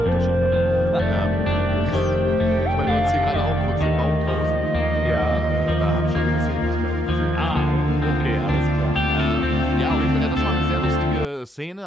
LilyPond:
<<
  \new Staff \with { instrumentName = "Soft synth lead" } { \time 4/4 \key f \mixolydian \tempo 4 = 64 c''4 d''4 c''8. g''16 f''8 d''8 | ees''2.~ ees''8 r8 | r1 | }
  \new Staff \with { instrumentName = "Clean electric guitar" } { \time 4/4 \key f \mixolydian f,8 ees8 a8 d'8 ees8 a8 d'8 ees8 | ees8 f8 bes4 f8 bes4 f8 | d8 c'8 d'8 g'16 a'16 c'8 d'8 a'8 c'8 | }
  \new Staff \with { instrumentName = "Ambient pad" } { \time 4/4 \key f \mixolydian << { g'1 | f'1~ | f'1 | } \\ { <ees a>1 | <ees bes>1 | <d a c'>1 | } >> }
  \new Staff \with { instrumentName = "Fingered electric bass" } { \clef bass \time 4/4 \key f \mixolydian f,,4 f,,8 f,,8 f,,8 f,,8 f,,8 f,,8 | ees,4 ees,8 ees,8 ees,8 ees,8 ees,8 ees,8 | d,4 d,8 d,8 d,8 d,8 d,8 d,8 | }
>>